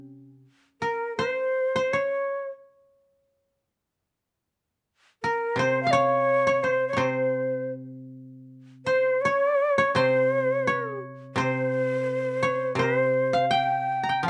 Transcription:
0.00 0.43 C3 soft
0.00 0.27 C#4 soft
0.00 0.45 G4 soft
0.81 1.16 A#4 medium
0.81 2.66 A#4 soft
1.17 1.94 C5 medium
1.17 1.75 C5 medium
1.76 1.99 C5 medium
1.93 2.48 C#5 medium
1.93 3.59 C#5 medium
5.23 5.59 A#4 medium
5.23 7.08 A#4 medium
5.56 6.95 C3 soft
5.56 5.82 C5 medium
5.56 5.99 C5 medium
5.83 5.93 F5 medium
5.83 7.31 F5 soft
5.92 6.65 C#5 medium
5.92 6.46 C#5 medium
6.47 6.70 C#5 medium
6.63 6.88 C5 medium
6.63 6.97 C5 soft
6.88 6.99 C#5 soft
6.93 9.22 C3 soft
6.93 7.04 C#5 soft
6.98 8.69 C5 soft
6.98 7.71 C5 medium
8.86 9.23 C5 medium
8.86 9.31 C5 medium
9.21 9.94 C#5 medium
9.21 9.78 C#5 medium
9.78 10.02 C#5 medium
9.95 11.34 C3 soft
9.95 10.98 C5 medium
9.95 10.73 C5 medium
10.67 11.44 C#5 medium
11.35 12.74 C3 medium
11.35 12.73 C5 medium
11.35 11.90 C5 medium
11.90 12.03 B4 medium
12.03 12.49 A#4 medium
12.43 12.85 C#5 medium
12.75 14.25 C3 medium
12.75 12.98 A#4 medium
12.75 14.30 C5 medium
12.98 13.46 C5 medium
13.33 14.28 F5 medium
13.50 14.28 G5 medium
13.50 14.09 G5 medium
14.03 14.30 A#5 soft
14.09 14.30 G5 soft
14.23 14.30 F3 soft
14.23 14.30 F5 medium

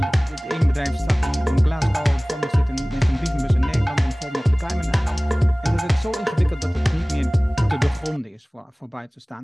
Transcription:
0.00 8.17 F5 medium
0.00 low woodblock medium
0.14 finger snap medium
0.14 kick loud
0.14 snare loud
0.14 shaker medium
0.27 closed hi-hat soft
0.27 shaker soft
0.38 closed hi-hat medium
0.38 shaker medium
0.51 cross-stick medium
0.51 snare medium
0.51 closed hi-hat soft
0.62 kick loud
0.62 shaker medium
0.75 shaker soft
0.86 0.96 D2 medium
0.86 closed hi-hat loud
0.86 shaker medium
0.99 1.07 A1 loud
0.99 shaker soft
1.10 1.66 D2 loud
1.10 finger snap medium
1.10 kick loud
1.10 snare loud
1.10 shaker medium
1.23 snare soft
1.23 high woodblock medium
1.23 low woodblock medium
1.23 shaker soft
1.34 closed hi-hat loud
1.34 shaker medium
1.47 cross-stick medium
1.47 shaker soft
1.58 kick loud
1.58 shaker medium
1.82 1.92 C2 medium
1.82 closed hi-hat loud
1.82 mid tom medium
1.82 low woodblock medium
1.82 shaker medium
1.95 low woodblock medium
1.95 shaker soft
2.06 finger snap medium
2.06 kick loud
2.06 snare loud
2.06 shaker medium
2.19 closed hi-hat soft
2.19 shaker soft
2.30 cross-stick medium
2.30 closed hi-hat medium
2.30 shaker medium
2.30 shaker soft
2.43 cross-stick medium
2.43 closed hi-hat soft
2.54 kick loud
2.54 high woodblock medium
2.54 shaker medium
2.78 3.10 D1 medium
2.78 closed hi-hat loud
2.78 shaker medium
2.91 snare medium
3.02 finger snap medium
3.02 kick loud
3.02 snare loud
3.02 shaker medium
3.15 3.40 A1 medium
3.15 snare medium
3.26 closed hi-hat medium
3.26 shaker medium
3.26 shaker soft
3.39 3.47 D1 medium
3.39 shaker soft
3.50 3.68 D2 loud
3.50 kick loud
3.50 shaker medium
3.63 high woodblock medium
3.74 3.84 C2 medium
3.74 closed hi-hat medium
3.74 mid tom medium
3.74 shaker medium
3.87 low woodblock medium
3.98 finger snap medium
3.98 kick loud
3.98 snare loud
3.98 shaker loud
4.11 closed hi-hat soft
4.11 shaker soft
4.22 closed hi-hat medium
4.22 shaker medium
4.35 cross-stick medium
4.35 snare medium
4.35 closed hi-hat soft
4.46 kick loud
4.46 shaker medium
4.59 shaker soft
4.70 4.80 D2 medium
4.70 closed hi-hat loud
4.70 shaker medium
4.83 4.91 A1 loud
4.83 shaker soft
4.94 5.50 D2 loud
4.94 finger snap medium
4.94 kick loud
4.94 snare loud
4.94 high woodblock medium
4.94 shaker medium
5.07 snare medium
5.07 low woodblock medium
5.07 shaker soft
5.18 closed hi-hat medium
5.18 shaker medium
5.31 cross-stick medium
5.31 shaker soft
5.42 kick loud
5.42 shaker medium
5.66 5.76 C2 medium
5.66 closed hi-hat medium
5.66 mid tom medium
5.66 low woodblock medium
5.66 shaker medium
5.79 low woodblock medium
5.79 shaker soft
5.90 finger snap medium
5.90 kick loud
5.90 snare loud
5.90 shaker loud
6.03 closed hi-hat soft
6.03 shaker soft
6.14 cross-stick medium
6.14 closed hi-hat medium
6.14 shaker soft
6.14 shaker medium
6.27 cross-stick medium
6.27 closed hi-hat soft
6.27 high woodblock medium
6.38 6.48 G2 medium
6.38 kick loud
6.38 shaker medium
6.62 6.72 F2 loud
6.62 closed hi-hat medium
6.62 shaker medium
6.75 6.92 D2 loud
6.75 snare medium
6.86 finger snap medium
6.86 kick loud
6.86 snare loud
6.86 shaker medium
6.99 7.07 D2 medium
6.99 snare medium
7.10 7.28 D2 loud
7.10 closed hi-hat medium
7.10 shaker soft
7.10 shaker medium
7.23 shaker soft
7.34 7.52 D2 loud
7.34 kick loud
7.34 shaker medium
7.58 7.68 C2 medium
7.58 closed hi-hat medium
7.58 mid tom medium
7.58 high woodblock medium
7.58 shaker medium
7.71 low woodblock medium
7.82 finger snap medium
7.82 kick loud
7.82 snare loud
7.82 shaker loud
7.95 closed hi-hat soft
7.95 shaker soft
8.06 closed hi-hat medium
8.06 shaker medium

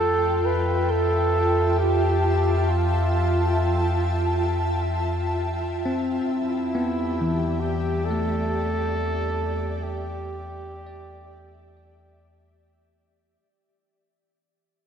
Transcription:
0.00 6.19 F2 medium
0.00 6.24 F4 medium
0.00 0.43 A4 medium
0.00 0.47 A4 medium
0.00 13.41 E5 medium
0.00 8.77 G5 medium
0.46 0.92 B4 medium
0.70 7.57 A5 medium
0.90 1.80 A4 medium
1.78 2.71 G4 medium
2.70 4.47 F4 medium
5.86 6.42 C4 medium
6.24 13.36 E2 medium
6.24 7.62 E4 medium
6.24 13.41 G4 medium
6.75 9.54 B3 medium
6.81 13.41 D5 medium
7.21 8.29 E3 medium
7.60 8.07 G4 medium
8.05 9.85 A4 loud
8.10 10.90 A3 medium
9.83 12.51 G4 medium
10.87 13.67 D5 medium

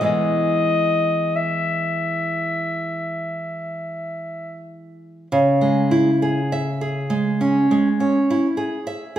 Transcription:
0.01 5.27 E3 soft
0.01 5.27 G#3 soft
0.01 5.28 B3 soft
0.05 1.37 D#5 medium
1.36 4.68 E5 soft
5.32 7.66 C#3 medium
5.61 6.10 G#3 soft
5.91 6.40 E4 soft
6.22 6.70 G#4 soft
6.52 7.00 E5 soft
6.81 7.29 G#4 soft
7.10 7.57 G#3 soft
7.41 7.87 C#4 soft
7.71 8.17 G#3 soft
8.00 8.46 C#4 soft
8.30 8.76 E4 soft
8.57 9.04 G#4 soft
8.87 9.19 E5 soft

